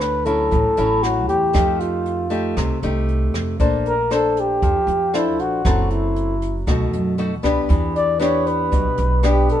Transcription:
Already playing: D2 D3
0.01 B4, cross-stick, closed hi-hat
0.26 F#3 C#4 E4 A4, closed hi-hat
0.51 A1 A2, kick, closed hi-hat
0.77 A1 F#3 C#4 E4, closed hi-hat
1.03 F#4, cross-stick, closed hi-hat
1.28 E2 G4, closed hi-hat
1.53 F2 F3 A3 D#4 G4, kick, cross-stick, closed hi-hat
1.80 F4, closed hi-hat
2.06 closed hi-hat
2.30 A3 D#4 G4, closed hi-hat
2.57 C2 C3, kick, cross-stick, closed hi-hat
2.83 C2 A3 D#4 G4, closed hi-hat
3.08 closed hi-hat
3.34 F2, cross-stick, closed hi-hat
3.60 A#1 A#3 D4 A4 C5, kick, closed hi-hat
3.86 A#4, closed hi-hat
4.11 D4 A4 C5, cross-stick, closed hi-hat
4.37 G4, closed hi-hat
4.62 F2 F3, kick, closed hi-hat
4.87 F2, closed hi-hat
5.14 D4 E4 A4 C5, cross-stick, closed hi-hat
5.39 A#1 F#4, closed hi-hat
5.65 F#1 F#3 C4 E4 A4, kick, cross-stick, closed hi-hat
5.91 E4, closed hi-hat
6.16 closed hi-hat
6.42 closed hi-hat
6.67 B1 B2 A3 D#4 F#4, kick, cross-stick, closed hi-hat
6.92 F#2, closed hi-hat
7.18 A3 D#4 F#4, closed hi-hat
7.43 B1 B3 D4 G4, kick, cross-stick, closed hi-hat
7.69 E2 E3, kick, closed hi-hat
7.96 D5, closed hi-hat
8.20 B3 D4 G4 C#5, cross-stick, closed hi-hat
8.47 B4, closed hi-hat
8.72 B1 B2, kick, closed hi-hat
8.98 B1, closed hi-hat
9.23 B3 D4 G4, cross-stick, closed hi-hat
9.49 A#1 A4, closed hi-hat

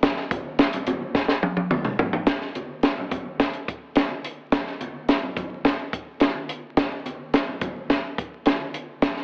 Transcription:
0.03 kick, snare, closed hi-hat
0.17 snare
0.31 kick, closed hi-hat, high conga
0.59 snare, closed hi-hat, muted conga
0.73 closed hi-hat, muted conga, low conga
0.87 closed hi-hat, high conga, low conga
1.15 kick, snare
1.28 snare
1.43 high tom
1.57 high tom
1.71 mid tom, muted conga, high conga
1.85 mid tom, muted conga
1.99 floor tom, low conga
2.13 floor tom
2.27 kick, snare, closed hi-hat, muted conga
2.41 snare, muted conga
2.55 closed hi-hat, high conga
2.83 snare, closed hi-hat, muted conga
2.98 low conga
3.11 kick, closed hi-hat, high conga, low conga
3.40 kick, snare, closed hi-hat, muted conga
3.53 closed hi-hat
3.68 kick, closed hi-hat
3.96 snare, closed hi-hat, high conga
4.10 muted conga
4.24 closed hi-hat
4.52 kick, snare, closed hi-hat
4.66 snare
4.81 closed hi-hat, high conga
5.09 snare, closed hi-hat
5.23 muted conga, low conga
5.37 kick, closed hi-hat, high conga, low conga
5.65 kick, snare, closed hi-hat, muted conga
5.79 muted conga
5.93 kick, closed hi-hat
6.20 snare, closed hi-hat, muted conga, high conga
6.49 closed hi-hat
6.77 kick, snare, closed hi-hat
6.92 muted conga
7.06 closed hi-hat, high conga
7.34 snare, closed hi-hat
7.48 low conga
7.61 kick, closed hi-hat, high conga, low conga
7.90 kick, snare, closed hi-hat
8.18 kick, closed hi-hat
8.46 snare, closed hi-hat, muted conga, high conga
8.61 muted conga
8.74 closed hi-hat
9.02 kick, snare, closed hi-hat
9.16 snare

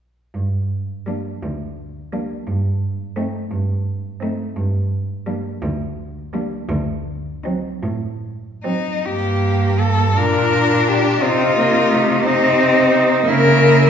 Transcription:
0.34 G2
1.07 G3 A#3 D4
1.43 D2
2.12 G3 A#3 D4
2.47 G2
3.16 A3 C4 D#4
3.51 G2
4.20 A3 C4 D#4
4.56 G2
5.27 G3 A#3 D4
5.62 D2
6.33 G3 A#3 D4
6.69 D2
7.44 F#3 C4 D#4
7.83 A2
8.64 F#3 C4 D#4
9.05 G2 A#3 G4
9.80 A4
10.16 A#2 D4 A#4
10.88 G4
11.21 C3 C4 D#4 F4
11.57 A#3
11.91 A3
12.24 C4 D#4
13.27 C#3 A#3 E4 A#4

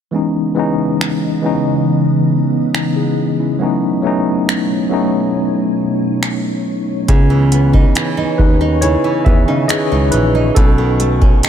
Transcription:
0.11 C#3 E3 G#3 B3 C#4 D#5
0.16 D#4
0.55 E3 G#3 B3 C#4
0.59 D#4
1.01 finger snap
1.42 E3 G#3 B3 C#4
1.46 D#4
2.74 B3 D#4, finger snap
2.96 E4 G#4
3.40 C#4 E4
3.59 B2 F#3 A3 B3 C#4 D#4 C#5
3.63 D#4
4.02 F#3 A3 B3 C#4
4.07 D#4
4.49 finger snap
4.89 F#3 A3 B3 C#4
4.93 D#4
6.23 finger snap
7.08 C#2 C#3 B3 C#4 B4 C#5 G#5 C#6, kick, closed hi-hat
7.30 E3
7.52 B3, closed hi-hat
7.73 D#4, kick
7.95 E3, finger snap, closed hi-hat
8.17 D#2 D#4
8.38 D#2 D#4 B4, kick
8.61 D#4
8.81 C#3 E4 C#5, closed hi-hat
9.04 E3
9.25 E2 D#3 E3 B3 G#4 E5, kick
9.48 C#3 D#4
9.68 E3 G#4 D#5, finger snap, closed hi-hat
9.92 C#2 D#4
10.11 A#1 E3 D#4 B4, closed hi-hat
10.35 D#4
10.55 B1 B2 C#4 A4 B4 D#5 A5, kick, closed hi-hat
10.78 D#3
11.00 A3, closed hi-hat
11.21 C#4, kick
11.43 D#3, finger snap, closed hi-hat

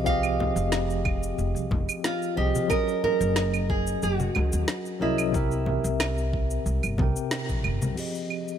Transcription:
Already playing: C2 F3 C4 G4 G#4 D#5
0.04 F3 C4 G4 G#4 F5, kick, cabasa
0.09 D#5
0.23 cabasa, claves
0.40 low conga
0.56 F1, cabasa
0.72 snare, cabasa
0.90 cabasa
1.05 kick, claves
1.23 cabasa
1.38 F1, cabasa
1.55 C2, cabasa
1.71 F1, kick, low conga
1.89 cabasa, claves
2.04 F4, snare, cabasa
2.22 cabasa
2.36 C2 F3 C4 G4 G#4 D#5
2.55 high conga, cabasa
2.68 F#3 C#4 G#4 A#4, kick, cabasa, claves
2.73 D#5
2.88 cabasa
3.04 A#4, low conga
3.21 F#1, cabasa
3.36 snare, cabasa
3.54 cabasa, claves
3.70 G#4, kick
3.87 cabasa
4.03 F#1 F#4, cabasa
4.20 high conga, cabasa
4.35 C#2, low conga, claves
4.53 D#2, cabasa
4.68 snare, cabasa
4.86 cabasa
5.00 C2 F#3 C#4 E4 G#4 A#4 D#5
5.18 cabasa, claves
5.32 C3 C4 G4 A#4, kick, cabasa
5.37 E5
5.51 cabasa
5.66 low conga
5.84 C2, cabasa
6.00 snare, cabasa, claves
6.18 cabasa
6.33 kick
6.51 cabasa
6.66 C2, cabasa
6.83 G1, cabasa, claves
6.97 C2 C3 C4 G4 A#4, kick, low conga
7.02 G5
7.16 cabasa
7.31 snare, cabasa
7.49 A#1, kick, cabasa
7.64 G1, claves
7.82 C2, high conga, cabasa
7.95 F3 C4 G4 G#4, crash, cabasa
8.00 D#5
8.15 cabasa
8.30 claves
8.48 cabasa

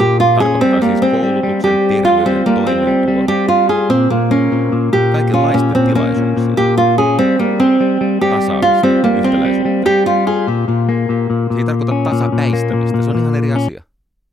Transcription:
Already playing: A#3
0.00 A#2 G4
0.20 F4
0.40 C#4 G#4
0.61 G3 C4
0.82 G3 A#3
1.02 C4
1.23 G3
1.43 G3
1.64 G3 G4
2.05 F4
2.26 G3 C4
2.46 G3 A#3
2.67 C4
2.87 G3
3.08 G3
3.28 G3 G4
3.48 F4
3.69 F4 G#4
3.90 A#2 C4
4.10 A#2 A#3
4.31 A#3 C#4
4.52 A#2
4.72 A#2
4.93 A#2 G4
5.34 C#4 F4
5.54 A#2 C#4
5.75 A#2 C4
5.95 A#3 C#4
6.16 A#2
6.37 A#2
6.57 A#2 G4
6.77 F4
6.98 C#4 G#4
7.19 G3 C4
7.39 G3 A#3
7.60 C4
7.80 G3
8.01 G3
8.21 G3 G4
8.62 F4
8.83 G3 C4
9.04 G3 A#3
9.24 C4
9.45 G3
9.65 G3
9.86 G3 G4
10.06 F4
10.27 F4 G#4
10.47 A#2
10.68 A#2
10.89 A#3
11.09 A#2
11.30 A#2
11.50 A#2
11.91 C#4
12.12 A#2
12.32 A#2
12.53 A#3
12.73 A#2
12.94 A#2
13.15 A#2
13.56 C#4

